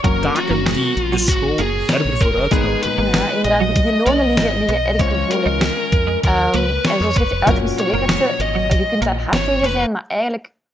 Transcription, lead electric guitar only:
0.04 0.33 A#4 medium
0.36 1.00 F#4 medium
1.00 1.28 F4 medium
1.29 1.61 F#4 medium
1.60 1.92 G#4 medium
1.90 2.22 C#5 medium
2.21 2.52 A#4 medium
2.52 2.83 G#4 medium
2.83 3.41 B4 medium
3.45 4.03 D#5 loud
4.07 5.00 D#5 loud
5.01 5.32 C#5 medium
5.31 6.19 A#4 medium
6.25 6.53 A#4 medium
6.55 6.87 B4 medium
6.87 7.15 C#5 medium
7.17 7.45 B4 medium
7.48 7.56 A#4 medium
7.80 8.41 C#5 medium
8.41 8.98 D#5 medium
9.34 9.65 C#5 medium
9.66 9.88 B4 medium

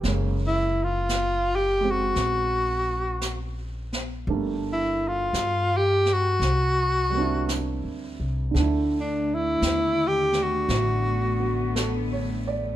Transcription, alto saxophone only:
0.47 0.85 E4 medium
0.84 1.57 F4 medium
1.55 1.92 G4 medium
1.91 3.51 F#4 medium
4.73 5.09 E4 medium
5.08 5.79 F4 medium
5.77 6.15 G4 medium
6.13 7.77 F#4 medium
9.00 9.36 D4 medium
9.34 10.09 E4 medium
10.08 10.44 G4 medium
10.43 12.04 F#4 medium

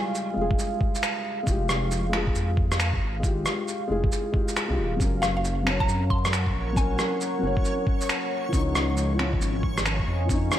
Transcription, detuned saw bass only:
0.37 0.58 F1 loud
1.47 2.12 F1 loud
2.13 2.34 F1 medium
2.35 3.00 F2 loud
3.01 3.44 G#1 medium
3.90 4.11 F1 loud
4.70 4.79 C2 loud
4.78 4.99 D#1 loud
5.00 5.65 F#1 loud
5.66 5.87 F#1 medium
5.88 6.53 F#2 loud
6.54 6.98 A#1 medium
7.43 7.64 F#1 medium
8.53 9.18 C#2 loud
9.19 9.40 C#2 loud
9.41 10.06 G#1 loud
10.07 10.50 F2 medium

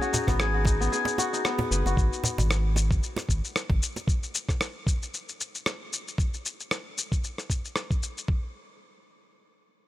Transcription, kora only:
0.00 0.27 B3 medium
0.00 1.49 C#4 medium
0.00 0.19 E4 medium
0.00 0.54 F#4 medium
0.00 0.39 G#4 loud
0.13 0.66 D#4 medium
0.28 0.80 B3 medium
0.39 0.92 G#4 loud
0.54 1.18 F#4 medium
0.66 1.33 D#4 medium
0.80 1.44 B3 medium
0.92 2.29 G#4 loud
1.18 1.85 F#4 medium
1.33 2.95 D#4 medium
1.45 3.31 B3 medium
1.71 2.94 B4 medium
1.86 3.32 F#4 medium

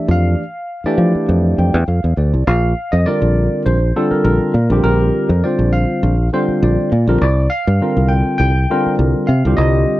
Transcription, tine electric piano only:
0.00 0.42 E3 medium
0.00 0.42 A3 medium
0.00 0.42 D4 medium
0.00 0.42 G4 medium
0.00 0.43 D5 medium
0.11 1.85 F5 medium
0.85 1.77 E3 medium
0.85 1.77 A3 medium
0.85 1.77 D4 medium
0.85 1.77 G4 medium
0.85 1.77 D5 medium
1.59 1.86 G5 medium
1.88 2.16 F5 medium
2.18 2.45 D5 medium
2.47 2.94 F5 loud
2.92 3.07 D#5 medium
3.06 3.76 D3 medium
3.06 3.76 G3 medium
3.06 3.76 C4 medium
3.06 3.76 F4 medium
3.06 3.76 A#4 medium
3.06 3.62 D5 medium
3.66 4.13 C5 medium
3.96 4.53 D3 medium
3.96 4.54 G3 medium
3.96 4.53 C4 medium
3.96 4.53 F4 medium
3.96 4.54 A4 medium
4.11 4.23 A#4 medium
4.24 4.82 A#4 medium
4.71 5.28 D3 medium
4.71 5.29 G3 medium
4.71 5.29 C4 medium
4.71 5.28 F4 medium
4.71 5.29 G4 medium
4.84 5.45 A#4 medium
5.44 6.13 D3 medium
5.44 6.13 G3 medium
5.44 6.13 C4 medium
5.44 6.14 F4 medium
5.44 6.14 C5 medium
5.44 5.71 D5 medium
5.73 6.28 F5 medium
6.33 6.90 D3 medium
6.33 6.91 G3 medium
6.33 6.91 C4 medium
6.33 6.91 F4 medium
6.33 6.91 C5 medium
6.64 7.20 D5 medium
7.09 7.22 D3 medium
7.09 7.22 G3 medium
7.09 7.22 C4 medium
7.09 7.22 F4 medium
7.09 7.22 A#4 medium
7.22 7.49 D5 medium
7.50 8.12 F5 medium
7.81 8.50 D3 medium
7.81 8.51 G3 medium
7.81 8.51 C4 medium
7.81 8.51 F4 medium
7.81 8.51 A#4 medium
8.08 8.37 G5 medium
8.38 8.94 G5 medium
8.70 9.27 D3 medium
8.70 9.28 G3 medium
8.70 9.28 C4 medium
8.70 9.28 F4 medium
8.70 9.28 A#4 medium
9.27 9.58 F5 medium
9.46 10.00 D3 medium
9.46 10.00 G3 medium
9.46 10.00 C4 medium
9.46 10.00 F4 medium
9.46 10.00 G4 medium
9.57 10.00 D#5 loud

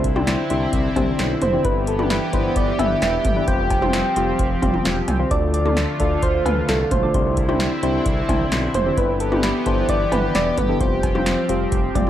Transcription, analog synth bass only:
0.00 0.36 C2 loud
0.50 0.66 C2 loud
0.73 0.89 C2 loud
0.96 1.12 C2 loud
1.19 1.35 B1 loud
1.42 1.58 F1 medium
1.65 2.19 G1 loud
2.33 2.49 G1 loud
2.56 2.72 G1 loud
2.79 2.95 G1 loud
3.02 3.18 E1 loud
3.25 3.41 G1 medium
3.48 4.02 F1 loud
4.17 4.33 F1 loud
4.39 4.55 F1 loud
4.63 4.79 F1 loud
4.85 5.01 E1 loud
5.08 5.24 C2 medium
5.31 5.85 D2 loud
6.00 6.16 D2 loud
6.23 6.39 D2 loud
6.46 6.62 D2 loud
6.69 6.85 C2 loud
6.91 7.07 B1 loud
7.14 7.69 C2 loud
7.83 7.99 C2 loud
8.06 8.22 C2 loud
8.29 8.45 C2 loud
8.52 8.68 B1 loud
8.75 8.91 F1 loud
8.97 9.52 G1 loud
9.66 9.82 G1 loud
9.89 10.05 G1 loud
10.12 10.28 G1 loud
10.35 10.51 E1 loud
10.58 10.74 G1 medium
10.81 11.35 F1 loud
11.49 11.65 F1 loud
11.72 11.88 F1 loud
11.95 12.10 F1 loud

